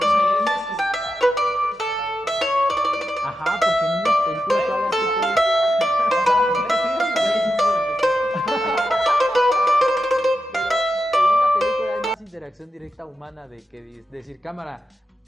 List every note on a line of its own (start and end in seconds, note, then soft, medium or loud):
0.01 0.45 D5 medium
0.47 0.77 A5 medium
0.79 0.93 G5 medium
0.94 1.19 E5 medium
1.21 1.28 B4 medium
1.21 1.25 C#5 medium
1.37 1.69 D5 loud
1.80 2.23 A4 medium
2.27 2.42 E5 medium
2.41 2.69 C#5 medium
2.70 2.76 D5 medium
2.77 2.83 D5 medium
2.85 2.92 D5 medium
2.93 3.00 D5 medium
3.01 3.07 D5 medium
3.08 3.16 D5 soft
3.17 3.24 D5 medium
3.46 3.60 F5 medium
3.62 4.04 E5 loud
4.05 4.47 D5 medium
4.50 4.91 C5 medium
4.92 5.24 A4 loud
5.22 5.36 F5 medium
5.37 5.83 E5 loud
5.81 6.09 D5 medium
6.11 6.26 C5 medium
6.26 6.54 B4 loud
6.55 6.60 D5 medium
6.70 6.99 E5 medium
7.00 7.15 F5 medium
7.16 7.59 E5 loud
7.59 7.96 D5 medium
7.99 8.03 D5 medium
8.03 8.47 C5 medium
8.48 8.77 A4 medium
8.77 8.90 F5 medium
8.91 9.07 E5 medium
9.06 9.20 D5 medium
9.20 9.25 C5 medium
9.35 9.51 B4 medium
9.52 9.66 D5 medium
9.67 9.81 D5 medium
9.81 9.87 C5 medium
9.88 9.96 C5 medium
9.97 10.02 C5 medium
10.03 10.10 C5 medium
10.11 10.17 C5 medium
10.18 10.23 C5 medium
10.24 10.33 C5 medium
10.55 10.70 F5 medium
10.70 11.17 E5 medium
11.13 11.56 D5 medium
11.61 12.02 C5 medium
12.04 12.14 A4 medium